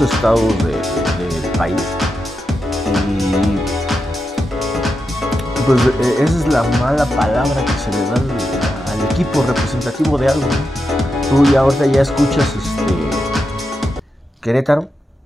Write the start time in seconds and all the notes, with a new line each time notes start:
Already playing: B3 D4 F#4 A4 B4 D5 G#5
0.02 closed hi-hat, tambourine, shaker
0.12 kick, clap, closed hi-hat, ride, tambourine, shaker
0.25 B1, closed hi-hat, tambourine
0.36 snare, open hi-hat, tambourine, shaker
0.49 snare, closed hi-hat, tambourine, shaker
0.60 F#1, kick, closed hi-hat, ride, tambourine, shaker
0.66 C#5
0.73 C#4 E4 F#4 A4 E5, closed hi-hat, tambourine
0.83 open hi-hat, tambourine, shaker
0.96 F#1 C#4 E4 F#4 A4 E5, closed hi-hat, tambourine, high conga, shaker
1.07 kick, clap, closed hi-hat, ride, tambourine, shaker
1.18 A5, closed hi-hat, tambourine, high conga
1.30 F#1, open hi-hat, tambourine, shaker
1.44 C#4 E4 F#4 A4 E5, closed hi-hat, tambourine, shaker
1.54 kick, closed hi-hat, ride, tambourine, high conga, shaker
1.67 F#1, closed hi-hat, tambourine
1.78 C#4 E4 F#4 A4 E5, cross-stick, open hi-hat, tambourine, high conga, shaker
1.91 closed hi-hat, tambourine, shaker
2.01 kick, clap, closed hi-hat, ride, tambourine, shaker
2.15 F#2, closed hi-hat, tambourine
2.25 E4, open hi-hat, tambourine, shaker
2.31 B4
2.38 G#5, cross-stick, closed hi-hat, tambourine, shaker
2.47 E1 F#5, kick, closed hi-hat, ride, tambourine, shaker
2.62 D4 F#4 G#4 B4 E5, closed hi-hat, tambourine
2.72 open hi-hat, tambourine, shaker
2.86 E1 D4 F#4 G#4 B4 E5, closed hi-hat, tambourine, shaker
2.96 kick, clap, closed hi-hat, ride, tambourine, shaker
3.09 closed hi-hat, tambourine
3.19 E1, open hi-hat, tambourine, shaker
3.33 D4 F#4 G#4 B4 E5, closed hi-hat, tambourine, shaker
3.43 kick, closed hi-hat, ride, tambourine, shaker
3.56 E1 D4 F#4 G#4 B4 G#5, closed hi-hat, tambourine, high conga
3.67 D4 F#4 G#4 B4 F#5, open hi-hat, tambourine, high conga, shaker
3.80 closed hi-hat, tambourine, shaker
3.90 kick, clap, closed hi-hat, ride, tambourine, shaker
4.04 E2, closed hi-hat, tambourine
4.14 open hi-hat, tambourine, shaker
4.27 closed hi-hat, tambourine, shaker
4.38 A1 A3, kick, closed hi-hat, ride, tambourine, shaker
4.48 C#4 G#4 A4 B4 E5, closed hi-hat, tambourine
4.55 C#6
4.61 open hi-hat, tambourine, shaker
4.74 A1 C#4 G#4 A4 B4 E5, closed hi-hat, tambourine, high conga, shaker
4.85 kick, clap, closed hi-hat, ride, tambourine, shaker
4.91 B5
4.98 closed hi-hat, tambourine, high conga
5.08 A1, open hi-hat, tambourine, shaker
5.22 C#4 G#4 A4 B4 E5, closed hi-hat, tambourine, shaker
5.32 kick, closed hi-hat, ride, tambourine, high conga, shaker
5.45 A1, closed hi-hat, tambourine
5.56 C#4 G#4 A4 B4 E5, cross-stick, open hi-hat, tambourine, high conga, shaker
5.69 closed hi-hat, tambourine, shaker
5.79 kick, clap, closed hi-hat, ride, tambourine, shaker
5.93 A2, closed hi-hat, tambourine
6.02 open hi-hat, tambourine, shaker
6.16 cross-stick, closed hi-hat, tambourine, shaker
6.27 B1 B3, kick, closed hi-hat, ride, tambourine, shaker
6.40 D4 F#4 A4 B4 F#5, closed hi-hat, tambourine
6.46 F#4
6.50 open hi-hat, tambourine, shaker
6.64 B1 D4 F#4 A4 B4 F#5, closed hi-hat, tambourine, shaker
6.74 kick, clap, closed hi-hat, ride, tambourine, shaker
6.80 D5
6.87 closed hi-hat, tambourine
6.98 B1, open hi-hat, tambourine, shaker
7.11 D4 F#4 A4 B4 F#5, closed hi-hat, tambourine, shaker
7.21 kick, closed hi-hat, ride, tambourine, shaker
7.34 B1 D4 F#4 A4 B4 A5, closed hi-hat, tambourine, high conga
7.44 open hi-hat, tambourine, high conga, shaker
7.58 D4 F#4 A4 B4 G#5, closed hi-hat, tambourine, shaker
7.68 D4 F#4 A4 B4 G#5, kick, clap, closed hi-hat, ride, tambourine, shaker
7.82 A1, closed hi-hat, tambourine
7.92 D4 F#4 A4 B4 F#5, open hi-hat, tambourine, shaker
8.05 closed hi-hat, tambourine, shaker
8.16 F#1, kick, closed hi-hat, ride, tambourine, shaker
8.25 C#4 E4 C#5, tambourine
8.29 F#4 A4 E5, closed hi-hat
8.39 open hi-hat, tambourine, shaker
8.53 F#1 C#4 E4 F#4 A4 E5, closed hi-hat, tambourine, high conga, shaker
8.63 A5, kick, clap, closed hi-hat, ride, tambourine, shaker
8.76 closed hi-hat, tambourine, high conga
8.87 F#1, open hi-hat, tambourine, shaker
8.99 C#4 E4 F#4 A4 E5, closed hi-hat, tambourine, shaker
9.10 kick, closed hi-hat, ride, tambourine, high conga, shaker
9.23 F#1, closed hi-hat, tambourine
9.34 C#4 E4 F#4 A4 E5, cross-stick, open hi-hat, tambourine, high conga, shaker
9.47 closed hi-hat, tambourine, shaker
9.57 kick, clap, closed hi-hat, ride, tambourine, shaker
9.71 F#2, closed hi-hat, tambourine
9.81 E4, open hi-hat, tambourine, shaker
9.91 B4, cross-stick, tambourine, shaker
10.01 E1 G#5, kick, closed hi-hat, ride, tambourine
10.05 shaker
10.17 D4 F#4 G#4 B4 E5, closed hi-hat, tambourine
10.28 F#5, open hi-hat, tambourine, shaker
10.41 E1 D4 F#4 G#4 B4 E5, closed hi-hat, tambourine, shaker
10.52 kick, clap, closed hi-hat, ride, tambourine, shaker
10.65 closed hi-hat, tambourine
10.76 E1, open hi-hat, tambourine, shaker
10.89 D4 F#4 G#4 B4 E5, closed hi-hat, tambourine, shaker
10.99 kick, closed hi-hat, ride, tambourine, shaker
11.12 E1 D4 F#4 G#4 B4 G#5, closed hi-hat, tambourine, high conga
11.23 D4 F#4 G#4 B4 F#5, open hi-hat, tambourine, high conga, shaker
11.36 closed hi-hat, tambourine, shaker
11.46 kick, clap, closed hi-hat, ride, tambourine, shaker
11.59 E2, closed hi-hat, tambourine
11.70 open hi-hat, tambourine, shaker
11.83 closed hi-hat, tambourine, shaker
11.94 A1 A3, kick, closed hi-hat, ride, tambourine, shaker
12.05 C#4 G#4 A4 B4 E5, closed hi-hat, tambourine
12.09 C#6
12.17 open hi-hat, tambourine, shaker
12.28 A1 C#4 G#4 A4 B4 E5 B5, closed hi-hat, tambourine, high conga, shaker
12.41 kick, clap, closed hi-hat, ride, tambourine, shaker
12.54 closed hi-hat, tambourine, high conga
12.64 A1, open hi-hat, tambourine, shaker
12.78 C#4 G#4 A4 B4 E5, closed hi-hat, tambourine, shaker
12.88 kick, closed hi-hat, ride, tambourine, high conga, shaker
13.01 A1, closed hi-hat, tambourine
13.12 C#4 G#4 A4 B4 E5, cross-stick, open hi-hat, tambourine, high conga, shaker
13.25 closed hi-hat, tambourine, shaker
13.35 kick, clap, closed hi-hat, ride, tambourine, shaker
13.48 A2, closed hi-hat, tambourine
13.58 open hi-hat, tambourine, shaker
13.72 cross-stick, closed hi-hat, tambourine, shaker
13.83 B1 B3, kick, closed hi-hat, ride, tambourine, shaker
13.91 F#4
13.96 D4 F#4 A4 B4 F#5, closed hi-hat, tambourine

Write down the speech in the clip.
estados de- de- del país. Y pues eh, esa es la mala palabra que se le da al, al equipo representativo de algo, ¿no? Tú ya ahorita ya escuchas este Querétaro,